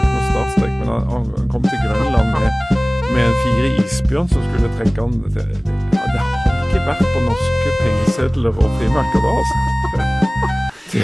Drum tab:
HH |x-x-xxx-xxxxx-x-|x-x-x-x-x-xxx-o-|x-x-xxx-xxxxx-x-|x-x-x-x-x-xxx-x-|
SD |----o--o----o---|----o--o----o---|----o----o--o---|----o-------o---|
BD |o-o-------------|o-o-----------o-|o-o-------------|o-o-------------|

HH |x-x-xxx-xxxxx-x-|
SD |---oo-------o---|
BD |o-o-------------|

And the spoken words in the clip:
jo ikke noe startstrek, men han, han kom til Grønland med, med en fire isbjørn som skulle trekke han det hadde ikke vært på norske pengesedler og frimerker da, altså. Det